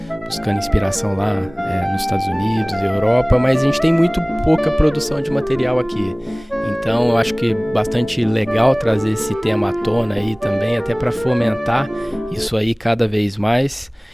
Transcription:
Already playing: nylon-string guitar E3 A3 C#4
0.08 tuba A1, accordion E5, clarinet E5
0.20 accordion E5, clarinet E5
0.30 nylon-string guitar E3 A3 C#4, accordion F5, clarinet F5 G5
0.36 accordion F5 G5
0.46 clarinet G5, accordion G5
0.56 nylon-string guitar G3 A#3 D4, accordion F5, clarinet F5
0.60 tuba G1
0.70 accordion E5, clarinet E5
0.82 accordion D5, clarinet D5
0.94 nylon-string guitar G3 A#3 D4, accordion A#4, clarinet A#4
1.10 tuba D2
1.20 accordion E5
1.33 nylon-string guitar G3 A#3 D4
1.57 tuba G1, nylon-string guitar G3 A#3 D4, clarinet F5, accordion F5
1.82 clarinet G5, accordion G5
1.93 nylon-string guitar G3 A#3 D4
2.09 tuba F1
2.30 nylon-string guitar G3 A#3 D4, clarinet A5, accordion A5
2.55 tuba E1, nylon-string guitar G3 A#3 E4, clarinet G5, accordion G5
2.73 clarinet F5, accordion F5
2.90 nylon-string guitar G3 A#3 E4, accordion E5, clarinet E5
3.06 tuba C#2, accordion F5, clarinet F5
3.30 nylon-string guitar G3 A#3 C#4, clarinet E5, accordion E5
3.53 tuba D2, nylon-string guitar A3 D4 F4, clarinet D5
3.58 accordion D5
3.80 clarinet E5, accordion E5
3.92 nylon-string guitar A3 D4 F4
4.05 tuba A1, clarinet F5, accordion F5
4.28 nylon-string guitar A3 D4 F4
4.53 tuba D2, nylon-string guitar A3 D4 F4
4.58 clarinet D5
4.91 nylon-string guitar A3 D4 F4, clarinet A#4
5.05 tuba A1, clarinet A4
5.10 clarinet A#4
5.19 clarinet A4
5.30 nylon-string guitar A3 D4 F4
5.42 clarinet G4
5.54 tuba D2, nylon-string guitar A3 D4 F4, clarinet F4
5.91 nylon-string guitar A3 D4 F4
6.03 tuba A#1
6.26 nylon-string guitar A3 D4 F4
6.51 tuba A1, nylon-string guitar A3 C#4 E4, clarinet C#5
6.88 nylon-string guitar A3 C#4 E4, clarinet A#4
6.99 tuba E2, clarinet A4
7.25 nylon-string guitar A3 C#4 E4
7.39 clarinet A#4
7.48 tuba A1, nylon-string guitar A3 C#4 E4, clarinet A4
7.85 nylon-string guitar A3 C#4 E4
7.98 tuba E2
8.22 nylon-string guitar A3 C#4 G4
8.46 tuba G1, nylon-string guitar A#3 D4 G4, clarinet D5, accordion D5
8.82 nylon-string guitar A#3 D4 G4, clarinet A#4, accordion A#4
8.94 tuba D2, clarinet A4, accordion A4
9.19 nylon-string guitar A#3 D4 A#4
9.31 clarinet G4
9.43 tuba G1, nylon-string guitar A#3 D4 G4, clarinet F4, accordion F4
9.81 nylon-string guitar A#3 D4 G4
9.94 tuba G1
10.16 nylon-string guitar A#3 D4 G4
10.41 tuba E1, nylon-string guitar A#3 E4 G4, accordion D5, clarinet D5
10.78 nylon-string guitar A#3 E4 G4, accordion A#4, clarinet A#4
10.90 tuba A#1, accordion A4, clarinet A4
11.14 nylon-string guitar A#3 E4 A4, accordion A#4, clarinet A#4
11.27 accordion C#5, clarinet C#5
11.39 tuba D2, nylon-string guitar A3 D4 F4, clarinet D5, accordion D5
11.47 accordion C#5
11.53 accordion D5
11.76 nylon-string guitar A3 D4 F4
11.87 tuba A1, clarinet F4
12.12 nylon-string guitar A3 D4 E4, clarinet G4
12.35 tuba D2, nylon-string guitar A3 D4 F4, clarinet A4

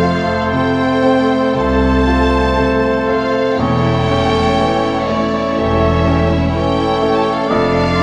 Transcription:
Already playing: double bass section F1, cello section F2, timpani F2, grand piano F2, bassoon A3, viola section A3 A4, french horn section A3 C4, clarinet A4, oboe C5, violin section C5 F5
0.03 grand piano F4, violin section F4
0.29 violin section A4
0.53 grand piano C3, violin section F4 G5
0.79 violin section C4
1.03 violin section A3, grand piano C4
1.31 violin section C4
1.54 double bass section C2, cello section C2, grand piano C3, bassoon A3, violin section F4 A5, clarinet A4, oboe C5
1.84 violin section A4
2.07 grand piano F4, violin section F4
2.33 violin section C4
2.59 grand piano C3, violin section A3
2.84 violin section C4
3.08 grand piano C4, violin section F4 F5
3.34 violin section A4
3.58 double bass section E1, grand piano E2, cello section E2, viola section A3 E4, bassoon A3, french horn section A3 C#4, violin section C#4 C#5 G5, clarinet A4, oboe C#5
3.82 violin section E4
4.08 grand piano C#4, violin section G4
4.32 violin section A4
4.58 grand piano E3, violin section G4
4.83 violin section E4
5.08 grand piano A3, violin section C#4 D5
5.34 violin section E4
5.57 double bass section E1, cello section E2, grand piano E3, bassoon A3, violin section G4 E5, clarinet A4, oboe C#5
5.83 violin section A4
6.06 grand piano C#4, violin section G4
6.30 violin section E4
6.53 grand piano E3, bassoon A3, violin section C#4 G5, clarinet A4, oboe C#5
6.78 violin section E4
7.01 grand piano A3, violin section G4
7.16 violin section A5
7.23 violin section A4 G5
7.33 violin section F5
7.41 violin section G5
7.49 double bass section F1, cello section F2, grand piano F2, bassoon A3, viola section A3 D4, violin section A3 D5 F5, french horn section A3 D4, clarinet A4, oboe D5
7.73 violin section D4
7.96 grand piano D4, violin section F4

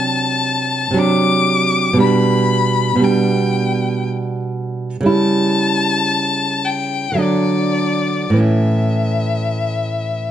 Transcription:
Already playing: nylon-string guitar C3 F#3 D4, violin A5
0.91 nylon-string guitar C3 F#3
0.97 nylon-string guitar D4, violin D6
1.93 nylon-string guitar B2 G3
2.00 nylon-string guitar D4, violin B5
2.96 nylon-string guitar B2 G3
3.02 nylon-string guitar D4, violin G5
5.01 nylon-string guitar C#3 G3
5.06 nylon-string guitar E4, violin A5
6.65 violin G5
7.12 nylon-string guitar D3 F#3
7.18 nylon-string guitar D4, violin D5
8.30 nylon-string guitar A2 E3
8.37 nylon-string guitar C#4, violin E5

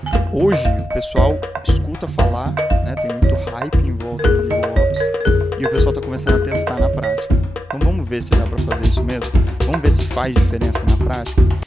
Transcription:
0.03 balafon G#5, high conga
0.13 balafon F5, bombo low, cowbell, djembe bass, low conga
0.27 bombo rim, high conga
0.40 djembe tone, high conga
0.52 balafon D#5, bombo rim, cowbell, djembe slap
0.65 balafon F5, bombo rim, bombo low, high conga, djembe bass
0.79 high conga
0.91 balafon D#5
1.16 balafon C#5, bombo low, djembe tone, high conga, djembe bass, low conga
1.30 bombo rim, djembe slap
1.42 bombo rim, cowbell
1.55 bombo rim, djembe slap, high conga
1.68 bombo low, cowbell, high conga, djembe bass
1.81 djembe slap, djembe tone
1.95 djembe slap
2.07 bombo rim, djembe slap, high conga
2.19 balafon F5, bombo low, cowbell, low conga, djembe bass
2.32 bombo rim, high conga
2.46 djembe tone, high conga
2.57 balafon D#5, bombo rim, cowbell, djembe slap
2.70 balafon F5, bombo rim, bombo low, high conga, djembe bass
2.83 high conga
2.97 balafon D#5
3.10 cowbell
3.22 balafon C#5, bombo low, djembe tone, high conga, djembe bass, low conga
3.35 bombo rim, djembe slap
3.47 bombo rim, cowbell
3.61 bombo rim, djembe slap, high conga
3.73 bombo low, cowbell, high conga, djembe bass
3.87 djembe slap, djembe tone
4.00 djembe slap
4.12 djembe slap, high conga
4.19 balafon A#4
4.24 balafon G#4, bombo low, cowbell, low conga, djembe bass
4.38 bombo rim, high conga
4.50 balafon D#5, high conga, djembe tone
4.63 bombo rim, cowbell, djembe slap
4.76 balafon C#5, bombo rim, bombo low, high conga, djembe bass
4.90 high conga
4.97 balafon A#4 C#5
5.14 cowbell
5.21 balafon A#4
5.25 balafon G#4, bombo low, djembe tone, high conga, djembe bass, low conga
5.40 bombo rim, djembe slap
5.52 bombo rim, cowbell
5.64 balafon A#4, bombo rim, djembe slap, high conga
5.75 balafon G#4, bombo low, cowbell, high conga, djembe bass
5.90 djembe slap, djembe tone
6.03 djembe slap
6.16 bombo rim, djembe slap, high conga
6.27 balafon G#4, bombo rim, bombo low, cowbell, djembe bass, low conga
6.41 bombo rim, djembe slap
6.52 balafon D#5, bombo rim, djembe tone, high conga
6.67 bombo rim, cowbell, djembe slap
6.77 balafon C#5, bombo low, djembe bass
6.92 djembe slap, high conga
7.04 balafon C#5
7.18 bombo rim, cowbell
7.30 bombo rim, bombo low, djembe tone, high conga, djembe bass, low conga
7.43 djembe slap, high conga
7.55 cowbell, djembe slap
7.70 bombo rim
7.81 bombo low, cowbell, high conga, djembe bass
7.94 djembe bass
8.07 djembe slap, high conga
8.20 djembe slap, high conga
8.32 bombo low, cowbell, djembe tone, djembe bass, low conga, shekere
8.45 bombo rim, djembe slap, high conga
8.58 djembe slap, high conga, djembe tone, shekere
8.71 bombo rim, cowbell, djembe slap
8.83 bombo rim, bombo low, djembe slap, high conga, djembe bass, shekere
8.97 djembe tone, high conga
9.09 djembe slap, shekere
9.22 cowbell, djembe slap, shekere
9.34 bombo low, djembe slap, djembe tone, high conga, djembe bass, low conga
9.47 bombo rim, djembe slap
9.49 djembe slap
9.60 bombo rim, cowbell, djembe tone, shekere
9.73 bombo rim, djembe slap, high conga
9.85 bombo low, cowbell, djembe slap, high conga, djembe bass, shekere
9.98 djembe slap, djembe tone, shekere
10.11 djembe slap, shekere
10.24 bombo rim, djembe slap, high conga
10.36 bombo low, cowbell, low conga, djembe bass, shekere
10.49 bombo rim, high conga
10.61 high conga, djembe tone, shekere
10.75 bombo rim, cowbell, djembe slap
10.87 bombo rim, bombo low, djembe slap, djembe bass, shekere
11.00 high conga, djembe tone
11.13 djembe slap, shekere
11.26 djembe slap, shekere
11.38 bombo low, high conga, djembe tone, low conga, djembe bass
11.50 bombo rim, djembe slap

